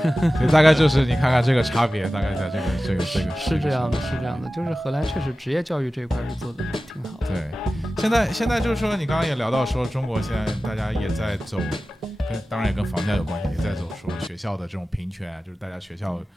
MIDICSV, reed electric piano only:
0, 0, Header, 1, 2, 480
1, 0, Start_track
1, 0, Tempo, 623701
1, 857, Time_signature, 4, 2, 24, 8
1, 10984, End_track
2, 0, Start_track
2, 0, Title_t, "Reed electric piano"
2, 0, Program_c, 0, 4
2, 56, Note_on_c, 0, 77, 99
2, 214, Note_on_c, 0, 78, 92
2, 221, Note_off_c, 0, 77, 0
2, 665, Note_off_c, 0, 78, 0
2, 854, Note_on_c, 0, 78, 95
2, 927, Note_off_c, 0, 78, 0
2, 1017, Note_on_c, 0, 77, 102
2, 1166, Note_off_c, 0, 77, 0
2, 1180, Note_on_c, 0, 76, 84
2, 1339, Note_on_c, 0, 74, 94
2, 1343, Note_off_c, 0, 76, 0
2, 1571, Note_on_c, 0, 50, 55
2, 1577, Note_on_c, 0, 54, 49
2, 1577, Note_on_c, 0, 56, 54
2, 1580, Note_on_c, 0, 61, 68
2, 1659, Note_on_c, 0, 77, 90
2, 1668, Note_off_c, 0, 74, 0
2, 1819, Note_on_c, 0, 76, 117
2, 1823, Note_off_c, 0, 77, 0
2, 1905, Note_off_c, 0, 50, 0
2, 1908, Note_off_c, 0, 54, 0
2, 1908, Note_off_c, 0, 56, 0
2, 1909, Note_off_c, 0, 61, 0
2, 1980, Note_on_c, 0, 74, 97
2, 1983, Note_off_c, 0, 76, 0
2, 2128, Note_off_c, 0, 74, 0
2, 2143, Note_on_c, 0, 71, 90
2, 2304, Note_on_c, 0, 74, 111
2, 2306, Note_off_c, 0, 71, 0
2, 2466, Note_off_c, 0, 74, 0
2, 2466, Note_on_c, 0, 76, 85
2, 2627, Note_off_c, 0, 76, 0
2, 2629, Note_on_c, 0, 77, 90
2, 2777, Note_on_c, 0, 50, 60
2, 2781, Note_on_c, 0, 54, 62
2, 2784, Note_on_c, 0, 56, 57
2, 2787, Note_on_c, 0, 61, 64
2, 2788, Note_off_c, 0, 77, 0
2, 2790, Note_on_c, 0, 78, 106
2, 2949, Note_off_c, 0, 78, 0
2, 2949, Note_on_c, 0, 74, 99
2, 3106, Note_on_c, 0, 76, 88
2, 3109, Note_off_c, 0, 74, 0
2, 3267, Note_off_c, 0, 76, 0
2, 3270, Note_on_c, 0, 78, 98
2, 3339, Note_off_c, 0, 78, 0
2, 3432, Note_on_c, 0, 80, 98
2, 3468, Note_off_c, 0, 50, 0
2, 3470, Note_off_c, 0, 54, 0
2, 3471, Note_off_c, 0, 56, 0
2, 3472, Note_off_c, 0, 61, 0
2, 3590, Note_off_c, 0, 80, 0
2, 3591, Note_on_c, 0, 76, 100
2, 4035, Note_off_c, 0, 76, 0
2, 10984, End_track
0, 0, End_of_file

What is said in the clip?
所以大概就是你看看这个差别，大概在这个这个这个是这样的，是是这样的，就是荷兰确实职业教育这一块是做的挺好的。对，现在现在就是说，你刚刚也聊到说，中国现在大家也在走。跟当然也跟房价有关系，也在走说学校的这种平权，就是大家学校